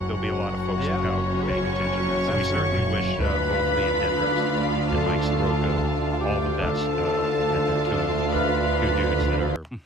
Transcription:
Already playing: F#1 F#2 C#4 F#4 C#5 F#5
1.49 C#5 C#6, taiko
2.35 taiko low-mid
2.56 taiko mid
2.78 taiko low-mid
2.99 taiko low
3.20 D2 D4 F4 B4 F5 B5, taiko
4.92 A4 A5, taiko
5.78 taiko
6.20 G4 G5
6.62 D2 D4 F4 A4 F5 A5, taiko
7.08 E6
8.34 B4 F5 B5 F6, taiko
9.21 taiko

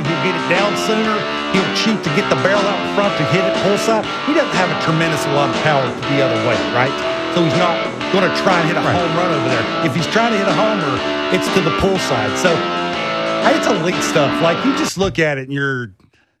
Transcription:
0.05 C2 C3 G3 C4, kick, open hi-hat
0.38 open hi-hat
0.54 F2 F3 C4 F4, snare, open hi-hat
0.88 open hi-hat
1.04 D2 D3 A3 D4, kick, open hi-hat
1.37 open hi-hat
1.54 G2 G3 D4 G4, snare, open hi-hat
1.87 D2 D3 A3, open hi-hat
2.04 C2 C3 G3 C4, kick, open hi-hat
2.38 open hi-hat
2.54 F2 F3 C4 F4, snare, open hi-hat
2.88 open hi-hat
3.04 A1 A2 E3 A3, kick, open hi-hat
3.38 open hi-hat
3.54 D2 D3 A3 D4, snare, open hi-hat
3.87 A1 A2 E3, open hi-hat
4.03 G1 G2 D3 G3, kick, open hi-hat
4.37 open hi-hat
4.53 C2 C3 G3 C4, snare, open hi-hat
4.87 open hi-hat
5.02 E1 E2 B2 E3, kick, open hi-hat
5.36 open hi-hat
5.52 A1 A2 E3 A3, snare, open hi-hat
5.86 E1 E2 B2, open hi-hat
6.03 A1 A2 E3 A3, kick, open hi-hat
6.36 open hi-hat
6.52 D2 D3 A3 D4, snare, open hi-hat
6.86 open hi-hat
7.01 E1 E2 B2 E3, kick, open hi-hat
7.35 open hi-hat
7.51 A1 A2 E3 A3, snare, open hi-hat
7.84 E1 E2 B2, open hi-hat
8.01 D2 D3 A3 D4, kick, open hi-hat
8.34 open hi-hat
8.49 G1 G2 D3 G3, snare, open hi-hat
8.83 open hi-hat
8.99 E1 E2 B2 E3, kick, open hi-hat
9.32 open hi-hat
9.49 A1 A2 E3 A3, snare, open hi-hat
9.82 E1 E2 B2, open hi-hat
9.98 D2 D3 A3 D4, kick, open hi-hat
10.32 open hi-hat
10.47 G1 G2 D3 G3, snare, open hi-hat
10.81 open hi-hat
10.96 D2 D3 A3 D4, kick, open hi-hat
11.30 open hi-hat
11.46 G2 G3 D4 G4, snare, open hi-hat
11.79 D2 D3 A3, open hi-hat
11.95 C2 C3 G3 C4, kick, open hi-hat
12.28 open hi-hat
12.44 F2 F3 C4 F4, snare, open hi-hat
12.77 open hi-hat
12.93 A1 A2 E3 A3, kick, open hi-hat
13.26 open hi-hat
13.42 D2 D3 A3 D4, snare, open hi-hat
13.74 A1 A2 E3, open hi-hat
13.92 D2 D3 A3 D4, snare
14.08 snare
14.24 high tom
14.32 high tom
14.41 G1 G2 D3 G3, mid tom
14.58 mid tom
14.74 floor tom
14.82 floor tom

